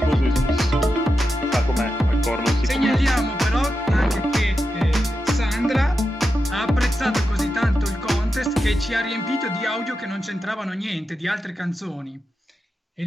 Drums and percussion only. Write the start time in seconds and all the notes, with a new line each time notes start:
0.02 low woodblock
0.12 kick
0.36 open hi-hat, mid tom
0.49 low woodblock
0.59 kick, clap
0.72 mid tom
0.83 open hi-hat, high woodblock, low woodblock
1.06 kick
1.19 clap
1.30 open hi-hat
1.53 kick, clap
1.77 open hi-hat
2.00 kick
2.23 open hi-hat
2.47 kick, clap
2.70 open hi-hat
2.94 kick
3.07 clap
3.17 open hi-hat
3.41 kick, clap
3.64 open hi-hat
3.87 kick
4.11 open hi-hat
4.34 kick, clap
4.58 open hi-hat
4.81 kick
4.94 clap
5.04 open hi-hat
5.28 kick, clap
5.51 open hi-hat
5.75 kick
5.98 open hi-hat
6.22 kick, clap
6.45 open hi-hat
6.69 kick
6.82 clap
6.92 open hi-hat
7.15 kick, clap
7.39 open hi-hat
7.62 kick
7.86 open hi-hat
8.09 kick, clap
8.33 open hi-hat
8.56 kick, snare, open hi-hat